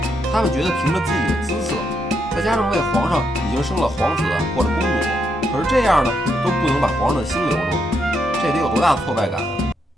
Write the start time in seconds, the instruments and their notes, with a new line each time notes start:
Already playing: upright bass C2, cuban tres D#4
0.02 steel-string acoustic guitar C3 D#3 A#3 C4 G4, high bongo, high conga, claves, maracas
0.23 cuban tres C5, high bongo, high conga, maracas
0.44 steel-string acoustic guitar D#3 A#3 C4 G4, high bongo, high conga, maracas
0.65 upright bass F2, cuban tres F4, trumpet C5, high conga, maracas
0.86 trumpet A#4, muted steel-string acoustic guitar stroke, high bongo, high conga, low conga, claves, maracas
1.07 steel-string acoustic guitar D#3 G#3 C4 F4, cuban tres D#4, trumpet G#4, high bongo, high conga, low conga, maracas
1.27 upright bass D2, steel-string acoustic guitar D#3 G#3 C4 F4, high bongo, low bongo, high conga, maracas
1.49 steel-string acoustic guitar D#3 G#3 C4 F4, cuban tres C5, high bongo, claves, maracas
1.69 steel-string acoustic guitar D3 G#3 C4 F4, cuban tres C4, high bongo, high conga, maracas
1.90 high bongo, high conga, maracas
2.11 steel-string acoustic guitar D3 G#3 C4 F4, cuban tres G#4, high bongo, high conga, claves, maracas
2.31 upright bass G1, trumpet G#4, cuban tres B4, high conga, maracas
2.52 trumpet G4, muted steel-string acoustic guitar stroke, high bongo, high conga, maracas
2.73 steel-string acoustic guitar B3 F4, cuban tres F4, trumpet F4, high bongo, high conga, claves, maracas
2.94 upright bass C2, steel-string acoustic guitar G3 B3 F4, high bongo, low bongo, high conga, maracas
3.14 steel-string acoustic guitar B3 F4, cuban tres D#4, high bongo, maracas
3.35 steel-string acoustic guitar C3 D#3 A#3 C4 G4, high bongo, claves, maracas
3.56 cuban tres C5, high bongo, high conga, maracas
3.77 steel-string acoustic guitar D#3 A#3 C4 G4, high bongo, high conga, maracas
3.97 upright bass F2, cuban tres F4, trumpet G4, high conga, maracas
4.18 trumpet G#4, muted steel-string acoustic guitar stroke, high bongo, high conga, low conga, claves, maracas
4.39 steel-string acoustic guitar D#3 G#3 C4 F4, cuban tres D#4, trumpet F4, high bongo, high conga, low conga, maracas
4.59 upright bass D2, steel-string acoustic guitar D#3 G#3 C4 F4, trumpet A#4, high bongo, low bongo, high conga, maracas
4.81 steel-string acoustic guitar D#3 G#3 C4 F4, trumpet G#4, cuban tres C5, high bongo, high conga, claves, maracas
5.01 steel-string acoustic guitar D3 G#3 C4 F4, cuban tres C4, high bongo, high conga, maracas
5.23 high bongo, high conga, maracas
5.43 steel-string acoustic guitar D3 G#3 C4 F4, cuban tres G#4, high bongo, high conga, claves, maracas
5.63 upright bass G1, cuban tres B4, trumpet C5, high conga, maracas
5.84 muted steel-string acoustic guitar stroke, high bongo, high conga, maracas
5.89 trumpet D5
6.04 upright bass B1, steel-string acoustic guitar B3 F4, cuban tres F4, trumpet B4, high bongo, high conga, claves, maracas
6.25 upright bass C2, steel-string acoustic guitar G3 B3 F4, trumpet D5, high bongo, low bongo, high conga, maracas
6.46 steel-string acoustic guitar B3 F4, cuban tres D#4, trumpet C5, high bongo, high conga, maracas
6.67 steel-string acoustic guitar C3 D#3 A#3 C4 G4, high bongo, high conga, claves, maracas
6.88 cuban tres C5, high bongo, high conga, maracas
7.09 steel-string acoustic guitar D#3 A#3 C4 G4, high bongo, high conga, maracas
7.30 upright bass F2, cuban tres F4, trumpet D5, high conga, maracas
7.51 muted steel-string acoustic guitar stroke, high bongo, high conga, low conga, claves, maracas
7.55 trumpet D#5
7.71 steel-string acoustic guitar D#3 G#3 C4 F4, cuban tres D#4, trumpet C5, high bongo, high conga, low conga, maracas
7.92 upright bass D2, steel-string acoustic guitar D#3 G#3 C4 F4, high bongo, low bongo, high conga, maracas
7.97 trumpet F5
8.13 steel-string acoustic guitar D#3 G#3 C4 F4, cuban tres C5, trumpet D5, high bongo, high conga, claves, maracas
8.34 steel-string acoustic guitar D3 G#3 C4 F4, cuban tres C4, high bongo, high conga, maracas
8.55 high bongo, high conga, maracas
8.76 steel-string acoustic guitar D3 G#3 C4 F4, cuban tres G#4, high bongo, high conga, claves, maracas
8.96 upright bass G1, cuban tres B4, high conga, maracas
9.17 muted steel-string acoustic guitar stroke, high bongo, high conga, maracas
9.38 steel-string acoustic guitar B3 F4, cuban tres F4, high bongo, high conga, claves, maracas
9.58 upright bass C2, steel-string acoustic guitar G3 B3 F4, high bongo, low bongo, high conga, maracas